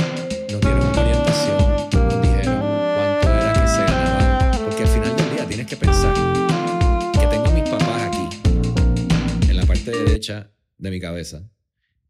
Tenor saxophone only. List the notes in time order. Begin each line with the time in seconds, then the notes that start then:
0.65 C#4
0.97 D4
1.95 A#3
2.46 C4
2.61 D4
3.27 E4
3.91 C4
4.57 A3
5.88 G4
6.52 F4
7.17 D4
7.49 D#4
7.80 F4